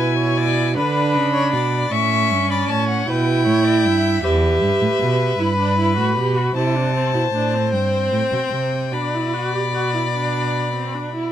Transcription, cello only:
Already playing: B2
0.76 D3
1.15 C#3
1.53 B2
1.91 A2
2.31 G2
2.69 A2
3.08 B2
3.46 A2
3.85 G2
4.23 E2
4.62 G2
4.81 A2
5.01 B2
5.39 G2
5.97 A2
6.16 B2
6.55 C3
7.14 B2
7.33 A2
7.72 G2
8.12 A2
8.32 B2
8.51 C3
8.92 B2

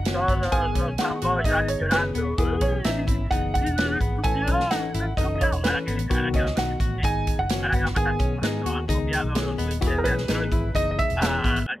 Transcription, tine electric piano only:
0.06 D#3 B3 F#4
0.52 D#3 B3 G#4
1.00 D#3 B3 G#4
1.46 D#3 B3 G#4
1.92 D#3 B3 F#4
1.98 G#4
2.38 E3 B3 G#4
2.86 E3 B3 C#4
3.33 E3 B3 G#4
3.79 E3 B3 F#4
3.85 G#4
4.26 E3 C#4 A4
4.72 E3 C#4 A4
5.18 E3 C4 A4
5.24 C#4
5.64 E3 C#4 A4
6.10 D#3 B3 F#4
6.57 D#3 B3 F#4
7.04 D#3 B3 G#4
7.51 D#3 B3 F#4
7.97 D#3 B3 G#4
8.42 D#3 B3 G#4
8.89 D#3 B3 G#4
9.35 D#3 B3 G#4 G#5
9.58 D#5
9.81 E3 B3 F#4
9.87 G#4
10.28 E3 B3 G#4
10.75 E3 B3 G#4
11.21 E3 B3 G#4

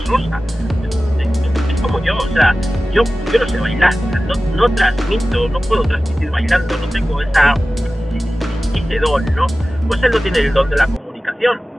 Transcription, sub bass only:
0.06 A1
0.92 C#2
1.77 A1
2.20 E1
2.42 F#1
3.06 E1
3.49 A1
4.35 F#1
5.63 F#1
5.84 D2
6.49 A1
6.92 F#1
7.77 A1
8.63 F#1
9.06 A1
9.27 D2
9.92 A1
10.35 F#1

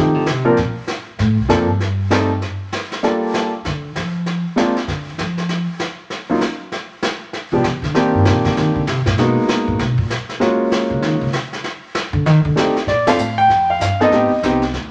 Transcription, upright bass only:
Already playing: D#3
0.14 D3
0.27 C3
0.58 A#2
1.19 A2
1.37 C2
1.50 F2
1.68 G2
3.66 D3
3.96 F3
4.88 D3
5.18 F3
7.52 C3
7.64 C#3
7.82 D3
7.95 D#3
8.14 G2
8.26 A#2
8.45 D3
8.57 D#3
8.75 D3
8.88 C3
9.06 A#2
9.18 B2
9.68 A#2
9.79 B2
9.98 A#2
10.90 C#3
11.03 D#3
11.21 C#3
12.13 D3
12.26 D#3
12.45 D3
12.87 A#2
13.17 A2
13.48 F2
13.80 G2
14.11 A2
14.31 muted upright bass stroke
14.43 C2
14.73 D2

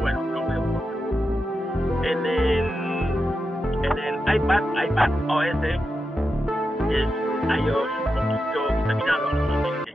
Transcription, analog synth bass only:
0.01 A1
0.48 A1
0.64 A1
1.12 A1
1.27 A1
1.75 F1
1.91 F1
2.38 C2
2.54 F1
3.01 F1
3.17 F1
3.64 F1
3.80 F1
4.27 D2
4.43 D2
4.90 A1
5.06 D2
5.53 D2
5.69 D1
6.17 D2
6.32 D1
6.80 A1
6.96 A1
7.43 E2
7.59 A1
8.06 A1
8.22 A2
8.69 A1
8.85 A2
9.32 D2
9.48 D2

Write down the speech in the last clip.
bueno, luego iremos por En el, en el iPad, iPad OS, que es un iOS un poquito vitaminado, ¿no? en el que